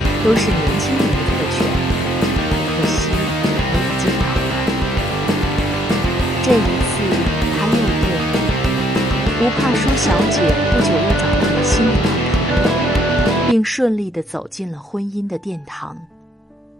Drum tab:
CC |----------------|----------------|----------------|----------------|
HH |o---o---o---o---|o---o---o---o---|o---o---o---o---|o---o---o---o---|
SD |----o-------o---|----o-------o---|----o-------o---|----o-------o---|
BD |o-----o-o-----o-|o-----o-o-----o-|o-----o-o-----o-|o-----o-o-----o-|

CC |----------------|----------------|----------------|----------------|
HH |o---o---o---o---|o---o---o---o---|o---o---o---o---|o---o-----------|
SD |----o-------o---|----o-------o---|----o-------o---|----o---o---o-o-|
BD |o-----o-o-----o-|o-----o-o-----o-|o-----o-o-----o-|o-----o-o-------|

CC |x---x---x---x---|x---x---x---x---|x---x---x---x---|
HH |----------------|----------------|----------------|
SD |----o-------o---|----o-------o---|----o-------o---|
BD |o--o----o--o----|o--o----o--o----|o--o----o--o----|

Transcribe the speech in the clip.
都是年轻人的特权。”可惜我已经老了。这一次他又对了，不怕输小姐不久又找到了新的男朋友，并顺利的走进了婚姻的殿堂。